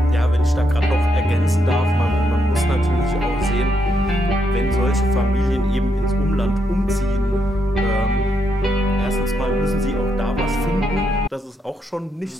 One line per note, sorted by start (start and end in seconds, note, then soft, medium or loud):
0.00 0.54 D2 loud
0.00 0.37 D3 medium
0.39 0.81 D3 soft
0.58 1.19 D2 loud
0.82 1.23 D3 medium
0.82 1.64 G#3 medium
0.82 1.70 G#4 loud
1.24 2.07 F2 medium
1.24 1.67 D3 medium
1.69 2.10 D3 medium
1.69 2.52 G#3 medium
1.69 2.56 G#4 medium
2.10 2.99 D2 medium
2.10 2.52 D3 soft
2.54 2.96 D3 medium
2.54 3.17 F3 medium
2.54 3.16 F4 medium
2.98 3.38 F1 medium
2.98 3.40 D3 medium
3.21 3.41 G#3 medium
3.21 3.41 G#4 medium
3.41 4.02 G1 loud
3.41 3.84 G3 medium
3.41 4.03 G3 medium
3.41 4.09 G4 medium
3.85 4.27 G3 soft
4.06 4.67 G1 medium
4.06 4.28 F3 medium
4.06 4.30 F4 medium
4.28 4.71 G3 medium
4.28 6.43 G3 medium
4.28 6.43 G4 medium
4.71 5.54 B1 medium
4.71 5.14 G3 medium
5.16 5.58 G3 medium
5.57 6.47 G1 loud
5.57 6.01 G3 soft
6.02 6.44 G3 medium
6.45 6.86 F1 loud
6.45 6.86 G3 soft
6.88 7.50 G1 loud
6.88 7.31 G3 medium
7.32 7.74 G3 soft
7.54 7.74 G1 medium
7.75 9.02 G1 medium
7.75 8.17 G3 medium
7.75 8.60 G3 medium
7.75 8.64 G4 medium
8.18 8.61 G3 medium
8.62 9.04 G3 medium
8.62 10.34 B3 medium
8.62 10.38 B4 loud
9.05 9.89 D1 loud
9.05 9.48 G3 medium
9.49 9.91 G3 medium
9.92 10.33 D#1 medium
9.92 10.35 G3 soft
10.36 10.98 D1 loud
10.36 10.79 D3 medium
10.36 10.78 A#3 medium
10.36 10.78 A#4 medium
10.80 11.23 D3 medium
10.80 10.88 G#3 medium
10.80 10.88 G#4 medium
10.89 10.95 A#4 medium
10.96 11.28 G#3 medium
10.96 11.28 G#4 medium
11.01 11.28 D1 loud